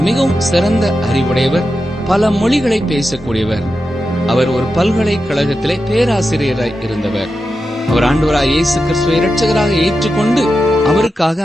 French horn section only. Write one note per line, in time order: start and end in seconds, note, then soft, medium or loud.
0.00 2.78 G#3 medium
0.00 2.77 G4 medium
2.81 5.18 G#3 medium
2.81 7.00 G4 medium
5.35 7.00 C#4 medium
7.04 7.85 E4 medium
7.88 10.42 F4 medium
10.40 11.07 A4 medium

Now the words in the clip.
மிகவும் சிறந்த அறிவுடையவர் பல மொழிகளை பேசக்கூடியவர். அவர் ஒரு பல்கலைக்கழகத்திலே பேராசிரியராய் இருந்தவர். அவர் ஆண்டவராய் இயேசு கிறிஸ்துவை இரட்சகராக ஏற்றுக்கொண்டு அவருக்காக